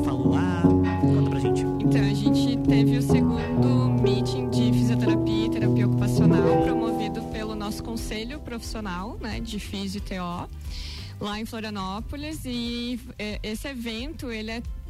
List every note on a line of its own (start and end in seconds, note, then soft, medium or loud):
0.00 0.60 B1 soft
0.00 0.24 F#2 soft
0.00 0.48 D4 soft
0.00 0.67 F#4 soft
0.24 0.62 F#2 soft
0.64 3.08 F#2 soft
1.03 1.68 C#3 soft
1.44 2.10 F#4 soft
1.84 2.51 C#3 soft
2.26 2.94 C#4 soft
2.68 3.12 C#3 soft
3.09 6.13 E2 soft
3.57 4.34 B2 soft
4.04 4.85 G4 soft
4.53 5.39 B2 soft
5.07 5.96 E4 soft
5.62 6.18 B2 soft
6.16 10.83 E2 soft
6.23 10.90 E3 soft
6.30 10.95 E4 soft
6.38 10.99 G4 soft
6.44 11.02 B4 soft
6.52 11.06 G5 soft